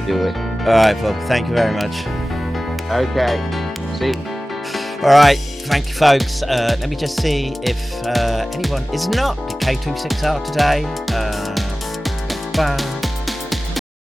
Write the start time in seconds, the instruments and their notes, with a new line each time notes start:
Already playing: string machine A3 A#3 D4
0.10 analog synth bass F2, grand piano A#3 D4 F4 A4
0.35 analog synth bass A#1, grand piano A#3 D4 F4 A4
0.59 grand piano A#3 D4 F4 A4
0.72 analog synth bass D2
0.83 grand piano A#3 D4 F4 A#4, finger snap
1.08 analog synth bass E2, string machine E3 B3 G#4, grand piano B3 D4 E4 G#4
1.32 analog synth bass E2
1.57 grand piano B3 D4 E4 G#4
1.81 analog synth bass E2, grand piano B3 D4 E4 B4, finger snap
2.05 analog synth bass B1, grand piano B3 D4 E4 G#4
2.30 analog synth bass E2, grand piano B3 D4 E4 F#4
2.54 grand piano B3 D4 E4 G#4
2.67 analog synth bass E2
2.79 grand piano B3 D4 E4 G#4, finger snap
3.03 analog synth bass D2, grand piano B3 D4 E4 G#4
3.27 analog synth bass E2, grand piano A3 C#4 E4 G4, string machine A3 C#4 G4
3.52 grand piano A3 C#4 E4 G4
3.76 analog synth bass E2, grand piano E4 G4, finger snap
4.00 analog synth bass E2, grand piano A3 C#4 E4 G4
4.14 finger snap
4.25 grand piano A3 C#4 E4 G4
4.49 grand piano A3 C#4 E4 G4
4.74 grand piano A3 C#4 E4 G4
4.98 grand piano A3 C#4 E4 G4
5.22 grand piano C4 D4 F4, kick, snare, closed hi-hat, crash
5.35 closed hi-hat
5.47 grand piano C4 D4 F4 A4
5.60 closed hi-hat
5.71 grand piano C4 D4 F4 A4, kick, snare, closed hi-hat
5.84 closed hi-hat
5.96 grand piano C4 D4 F4 A4
6.09 closed hi-hat
6.20 grand piano C4 D4 F4 A4, kick, snare, closed hi-hat
6.33 closed hi-hat
6.44 grand piano C4 D4 F4 A4
6.58 closed hi-hat
6.69 grand piano C4 D4 F4 A4, kick, snare, closed hi-hat
6.82 closed hi-hat
6.93 grand piano C4 D4 F4 A4
7.06 closed hi-hat
7.17 grand piano A#3 D4 F4 A4, kick, snare, closed hi-hat
7.31 closed hi-hat
7.42 grand piano A#3 D4 F4 A4
7.55 closed hi-hat
7.66 grand piano A#3 D4 F4 A4, kick, snare, closed hi-hat
7.79 closed hi-hat
7.91 grand piano A#3 D4 F4 C5
8.04 closed hi-hat
8.15 grand piano A#3 D4 F4 A4, kick, snare, closed hi-hat
8.28 closed hi-hat
8.40 grand piano A#3 D4 F4 C5
8.53 closed hi-hat
8.64 grand piano A#3 D4 F4 A4, kick, snare, closed hi-hat
8.77 closed hi-hat
8.88 grand piano B3 D4 E4 G#4
9.01 closed hi-hat
9.13 kick, snare, closed hi-hat
9.26 closed hi-hat
9.37 grand piano B3 D4 E4 G#4
9.50 closed hi-hat
9.61 grand piano B3 D4 E4 G#4, kick, snare, closed hi-hat
9.75 closed hi-hat
9.86 grand piano B3 D4 E4 F#4
9.99 closed hi-hat
10.10 grand piano B3 D4 E4 G#4, kick, snare, closed hi-hat
10.23 closed hi-hat
10.35 grand piano B3 D4 E4 G#4
10.48 closed hi-hat
10.59 grand piano B3 D4 E4 G#4, kick, snare, closed hi-hat
10.72 closed hi-hat
10.83 grand piano B3 D4 E4 G#4
10.97 closed hi-hat
11.08 grand piano E3 A3 C#4 E4 G4, kick, snare, closed hi-hat
11.21 closed hi-hat
11.32 grand piano E3 A3 C#4 E4 A4, open hi-hat
11.45 closed hi-hat
11.57 grand piano E3 A3 C#4 E4 G4, kick, snare, closed hi-hat
11.70 closed hi-hat
11.81 grand piano E3 A3 C#4 E4 A4, open hi-hat
11.94 closed hi-hat
12.05 grand piano E3 A3 C#4 E4 G4, kick, snare, closed hi-hat
12.18 closed hi-hat
12.30 grand piano E3 A3 C#4 E4 G4, snare, open hi-hat
12.43 closed hi-hat
12.54 grand piano E3 A3 C#4 E4 A4, kick, snare, closed hi-hat
12.67 closed hi-hat
12.79 grand piano E3 A3 C#4 E4 G4, snare, open hi-hat
12.92 closed hi-hat
13.03 grand piano C4 D4 F4 A4, kick, snare, closed hi-hat, riser, shaker
13.16 closed hi-hat, shaker
13.27 grand piano C4 D4 F4 A4, snare, open hi-hat, shaker
13.41 closed hi-hat, shaker
13.52 grand piano C4 D4 F4 A4, kick, snare, closed hi-hat, shaker
13.65 closed hi-hat, shaker
13.76 grand piano C4, open hi-hat, shaker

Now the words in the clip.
do it. All right, Paul. Thank you very much. Okay. See. All right, thank you, folks. Uh, let me just see if uh, anyone is not the K26R today. Uh, ba- ba- ba.